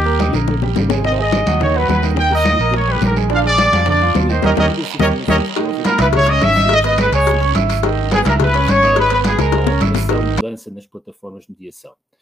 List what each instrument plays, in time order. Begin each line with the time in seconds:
Already playing: fingered electric bass D#2, trumpet section G4
0.05 grand piano A#3 A#4 A#5, high bongo, high conga
0.19 grand piano D#4 D#5 D#6, high bongo, high conga, short guiro
0.33 fingered electric bass A#1, grand piano A#3 A#4 A#5, high bongo, short guiro
0.48 high bongo, high conga, long guiro
0.62 grand piano G3 G4 G5, low bongo, high conga
0.76 fingered electric bass G#1, low bongo, high conga, short guiro
0.90 grand piano G#3 G#4 G#5, low bongo, short guiro
1.04 grand piano D#3 D#4 D#5, trumpet section D#5, high bongo, high conga, long guiro
1.18 grand piano G#3 G#4 G#5, trumpet section D#5, high bongo, high conga
1.32 high bongo, high conga, short guiro
1.46 fingered electric bass D#2, grand piano F#3 F#4 F#5, high bongo, high conga, short guiro
1.60 grand piano D#3 D#4 D#5, trumpet section C#5, high bongo, high conga, low conga, long guiro
1.75 grand piano F#3 F#4 F#5, trumpet section B4, high bongo, high conga
1.88 fingered electric bass D#2, trumpet section B4, high bongo, low bongo, high conga, short guiro
2.02 grand piano D#3 D#4 D#5, high conga, short guiro
2.16 trumpet section G5, high bongo, high conga, long guiro
2.31 grand piano A#3 A#4 A#5, trumpet section D#5, high bongo, high conga
2.45 grand piano D#4 D#5 D#6, high bongo, high conga, short guiro
2.59 fingered electric bass A#1, grand piano A#3 A#4 A#5, high bongo, short guiro
2.74 trumpet section C#5, high bongo, high conga, long guiro
2.88 grand piano G3 G4 G5, trumpet section B4, high bongo, high conga
3.01 fingered electric bass A#1, trumpet section A#4, high bongo, low bongo, high conga, short guiro
3.16 grand piano G#3 G#4 G#5, high conga, short guiro
3.30 grand piano D3 D4 D5, trumpet section F5, high bongo, high conga, long guiro
3.44 grand piano G#3 G#4 G#5, trumpet section D5, high bongo, high conga
3.58 high bongo, high conga, short guiro
3.72 fingered electric bass F2, grand piano F3 F4 F5, high bongo, high conga, short guiro
3.86 grand piano D3 D4 D5, trumpet section D5, high bongo, high conga, low conga, long guiro
4.01 grand piano F3 F4 F5, high bongo, high conga
4.15 fingered electric bass D#2, high bongo, low bongo, high conga, short guiro
4.29 grand piano D#3 D#4 D#5, trumpet section C5, short guiro
4.42 fingered electric bass D#2, grand piano D#4 G4 A#4, trumpet section A#4 C#5 D#5, low bongo, high conga, long guiro
4.57 fingered electric bass D#2, grand piano D#4 G4 A#4, trumpet section A#4 C#5 D#5, low bongo, high conga, long guiro
4.99 fingered electric bass D#2, grand piano D#4 G4 A#4, trumpet section A#4 C#5 D#5, low bongo, high conga, long guiro
5.28 fingered electric bass D#2, grand piano D#4 G4 A#4, trumpet section A#4 C#5 D#5, low bongo, high conga, long guiro
5.56 grand piano D#3 D#4 D#5, cowbell, high conga, long guiro
5.71 high conga
5.85 grand piano B3 B4 B5, trumpet section A#4, cowbell, high conga, short guiro
5.98 fingered electric bass C#2, grand piano E4 E5 E6, trumpet section B4, cowbell, high conga, short guiro
6.13 trumpet section C#5, cowbell, high conga, low conga, long guiro
6.26 grand piano C#4 C#5 C#6, trumpet section D#5, cowbell, high conga
6.41 fingered electric bass G#1, trumpet section E5, cowbell, high conga, short guiro
6.56 grand piano D#4 D#5 D#6, high conga, short guiro
6.69 cowbell, high conga, long guiro
6.73 trumpet section D#5
6.84 grand piano B3 B4 B5, trumpet section D#5, cowbell, high conga
6.98 trumpet section B4, cowbell, high conga, short guiro
7.12 fingered electric bass C#2, grand piano G#3 G#4 G#5, trumpet section C#5, cowbell, short guiro
7.27 cowbell, high conga, long guiro
7.41 grand piano C#4 C#5 C#6, high conga
7.54 fingered electric bass G#1, grand piano E4 E5 E6, cowbell, high conga, short guiro
7.69 cowbell, short guiro
7.83 grand piano D#3 D#4 D#5, cowbell, high conga, long guiro
7.98 high conga
8.11 grand piano B3 B4 B5, trumpet section G#4, cowbell, high conga, short guiro
8.25 fingered electric bass C#2, grand piano E4 E5 E6, trumpet section A#4, cowbell, high conga, short guiro
8.40 trumpet section B4, cowbell, high conga, low conga, long guiro
8.54 grand piano C#4 C#5 C#6, cowbell, high conga
8.68 fingered electric bass G#1, trumpet section C#5, cowbell, high conga, short guiro
8.82 grand piano D#4 D#5 D#6, short guiro
8.96 trumpet section B4, cowbell, high conga, long guiro
9.10 grand piano B3 B4 B5, trumpet section B4, cowbell, high conga
9.24 trumpet section G#4, cowbell, high conga, short guiro
9.38 fingered electric bass C#2, grand piano G#3 G#4 G#5, trumpet section A#4, cowbell, high bongo, short guiro
9.52 cowbell, high bongo, high conga, long guiro
9.67 grand piano C#4 C#5 C#6, low bongo, high conga
9.80 fingered electric bass G#1, grand piano E4 E5 E6, cowbell, high conga, short guiro
9.95 cowbell, low bongo, short guiro
10.09 grand piano D#3 D#4 D#5, cowbell, high conga, long guiro
10.24 high conga
10.37 grand piano B3, cowbell, short guiro